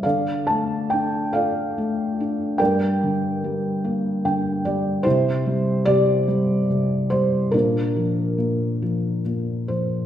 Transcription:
<<
  \new Staff \with { instrumentName = "Felt piano" } { \time 6/8 \key bes \lydian \tempo 4. = 48 << { f''8 a''8 g''8 f''4. | g''2~ g''8 r8 | c''4 d''4. c''8 | bes'2 r8 c''8 | } \\ { <a' d''>4. <a' d''>4. | <bes' d''>2~ <bes' d''>8 r8 | <e' g'>4 g'4. r8 | <d' f'>2 r4 | } >> }
  \new Staff \with { instrumentName = "Felt piano" } { \clef bass \time 6/8 \key bes \lydian d8 a8 d'8 f'8 a8 d'8 | g,8 d8 g8 bes8 <d g''>8 <g d''>8 | c8 g8 c8 g8 c8 g8 | bes,8 f8 bes,8 f8 bes,8 f8 | }
>>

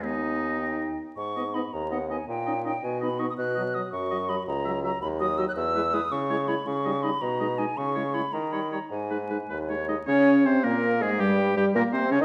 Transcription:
<<
  \new Staff \with { instrumentName = "Flute" } { \time 6/8 \key gis \minor \tempo 4. = 108 gis''4. g''4 r8 | cis'''4 b''8 ais''8 fis''8 gis''8 | g''4 g''8 gis''8 b''8 cis'''16 dis'''16 | fis'''4 dis'''8 cis'''4 b''8 |
ais''4 ais''8 b''8 dis'''8 e'''16 fis'''16 | e'''4 dis'''8 cis'''4 b''8 | cis'''4 b''8 ais''4 gis''8 | cis'''4 b''8 ais''8 b''8 ais''8 |
gis''4. r4. | \key ees \mixolydian des''4 c''8 bes'4 aes'8 | g'4 g'8 bes'8 c''8 des''16 ees''16 | }
  \new Staff \with { instrumentName = "Oboe" } { \time 6/8 \key gis \minor dis'2~ dis'8 r8 | r8 dis''8 dis''8 r8 dis''8 dis''8 | r8 dis''8 dis''8 r8 dis''8 dis''8 | r8 dis''8 dis''8 r8 dis''8 dis''8 |
r8 e''8 e''8 r8 dis''8 dis''8 | r8 b'8 b'8 r8 cis''8 cis''8 | r8 dis''8 dis''8 r8 dis''8 dis''8 | r8 cis''8 cis''8 r8 cis''8 cis''8 |
r8 b'8 b'8 b'8 cis''8 dis''8 | \key ees \mixolydian des''4 c''8 bes'4 aes'8 | g'4 g'8 bes'8 c''8 des''16 r16 | }
  \new Staff \with { instrumentName = "Clarinet" } { \time 6/8 \key gis \minor b2~ b16 r8. | r8 dis'8 dis'8 r8 dis'8 dis'8 | r8 dis'8 dis'8 r8 dis'8 dis'8 | r8 fis'8 fis'8 r8 fis'8 fis'8 |
r8 fis'8 fis'8 r8 fis'8 fis'8 | r8 e'8 e'8 r8 e'8 e'8 | r8 dis'8 dis'8 r8 dis'8 dis'8 | r8 e'8 e'8 r8 dis'8 dis'8 |
r8 dis'8 dis'8 r8 dis'8 dis'8 | \key ees \mixolydian des'4 c'8 bes4 aes8 | g4 g8 bes8 c'8 des'16 ees'16 | }
  \new Staff \with { instrumentName = "French horn" } { \clef bass \time 6/8 \key gis \minor dis'4. dis'4 r8 | r8 b8 b8 r8 b8 b8 | r8 cis'8 cis'8 r8 b8 b8 | r8 fis8 fis8 r8 fis8 fis8 |
r8 fis8 fis8 r8 fis8 fis8 | r8 gis8 gis8 r8 gis8 gis8 | r8 g8 g8 r8 gis8 gis8 | r8 gis8 gis8 r8 g8 g8 |
r8 gis8 gis8 r8 gis8 gis8 | \key ees \mixolydian des'4 c'8 bes4 aes8 | g4 g8 bes8 c'8 des'16 r16 | }
  \new Staff \with { instrumentName = "Bassoon" } { \clef bass \time 6/8 \key gis \minor dis,2~ dis,8 r8 | gis,4. dis,4. | ais,4. b,4. | b,4. fis,4. |
cis,4. dis,4. | e,4. cis4. | cis4. b,4. | cis4. dis4. |
gis,4. dis,4. | \key ees \mixolydian des4 c8 bes,4 aes,8 | g,4 g,8 bes,8 c8 des16 ees16 | }
>>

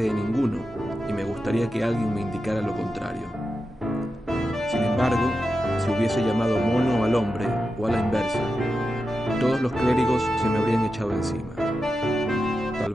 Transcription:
<<
  \new Staff \with { instrumentName = "Bandoneon" } { \time 4/4 \key a \phrygian \tempo 4 = 130 f'8 e'8 e'8 d'16 e'16 e'8. cis'8. e'16 f'16~ | f'2. r4 | r4 <e' e''>8 <d' d''>4 <c' c''>4 <e' e''>8~ | <e' e''>8 <d' d''>2. r8 |
r4 <e' e''>8 <d' d''>4 <c' c''>4 <d' d''>8 | <e' e''>8 <g' g''>8 <a' a''>2~ <a' a''>8 r8 | r4 <e' e''>8 <d' d''>4 <c' c''>4 <e' e''>8 | }
  \new Staff \with { instrumentName = "Grand piano" } { \clef bass \time 4/4 \key a \phrygian << { <a,, a, cis g a e'>4. <e,, e, cis g a e'>4. <a,, a, cis g a e'>8 r8 | <d, d f a f'>4. <a,, a, d f a f'>4. <d, d f a f'>8 r8 | <a,, a, cis e a e'>8 r8 <e,, e, cis e a e'>8 r8 <bes,, bes, d bes c' f'>8 <f,, f, d bes c' f'>4. | <g,, g, d a bes g'>8 r8 <d, d a bes g'>8 r8 <f, ees f a c' f'>8 <c, c ees a c' f'>4. |
<bes,, bes, c f bes f'>8 r8 <f,, f, c f bes f'>8 r8 <bes,, bes, d a bes g'>8 <bes,, bes, d a bes g'>4. | <a,, a, cis e a e'>8 r8 <e,, e, cis e a e'>4. <a,, a, cis e a e'>4. | <e,, e, cis e a e'>8 r8 <a,, a, cis e a e'>8 r8 <a,, a, d fis a fis'>8 <a,, a, d fis a fis'>4. | } \\ { r1 | r1 | r1 | r2. r8 r32 g,,32 gis,,32 a,,32 |
r1 | r1 | r2. r8 r32 g,,32 r16 | } >> }
>>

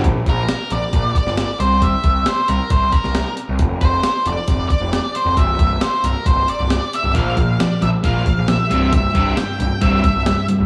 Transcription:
<<
  \new Staff \with { instrumentName = "Lead electric guitar" } { \time 4/4 \key c \mixolydian \tempo 4 = 135 r8 bes'4 d''4 d''4 c''8 | e''4 c''8 bes'8 c''8 bes'4 r8 | r8 c''4 d''4 d''4 c''8 | e''4 c''8 bes'8 c''8 d''4 e''8 |
f''4 d''8 e''8 f''4 e''4 | e''4 g''4 e''8 e''4 r8 | }
  \new Staff \with { instrumentName = "Overdriven electric guitar" } { \clef bass \time 4/4 \key c \mixolydian r1 | r1 | r1 | r1 |
<bes, f bes>8 <bes, f>8 <bes, f>8 <bes, f>8 <bes, f bes>8 <bes, f>8 <bes, f>8 <c, g, c>8 | <c, g,>8 <c, g, c>8 <c, g,>8 <c, g,>8 <c, g, c>8 <c, g,>8 <c, g,>8 <c, g,>8 | }
  \new Staff \with { instrumentName = "Picked electric bass" } { \clef bass \time 4/4 \key c \mixolydian bes,,8 bes,,8 r8 bes,,16 r16 bes,,8 r16 g,,8 r16 c,8~ | c,8 c,8 r8 c,16 r16 c,8 r16 c,8 r8 c,16 | f,,8 f,,8 r8 f,,16 r16 f,,8 r16 f,,8 r8 f,,16 | c,,8 c,,8 r8 c,,16 r16 c,,8 r16 c,,8 r8 c,,16 |
bes,,8 bes,,8 r8 bes,,16 r16 bes,,8 r16 bes,,8 r16 c,,8~ | c,,8 c,,8 r8 c,,16 r16 c,,8 r16 c,,8 r8 c,,16 | }
  \new DrumStaff \with { instrumentName = "Drums" } \drummode { \time 4/4 <hh bd>8 <hh bd>8 <hh sn>8 hh8 <hh bd>8 <hh bd>16 sn16 <hh sn>8 hh8 | <hh bd>8 <hh bd>8 <hh sn>8 hh8 <hh bd>8 <hh bd>16 sn16 <hh sn>8 hh8 | <hh bd>8 <hh bd>8 <hh sn>8 hh8 <hh bd>8 <hh bd>8 <hh sn>8 hh8 | <hh bd>8 <hh bd>8 <hh sn>8 hh8 <hh bd>8 hh8 <hh sn>8 hh8 |
<hh bd>8 <hh bd>8 <hh sn>8 hh8 <hh bd>8 <hh bd>8 <hh sn>8 hh8 | <hh bd>8 <hh bd>8 <hh sn>8 hh8 <hh bd>8 <hh bd>8 <hh sn>8 hh8 | }
>>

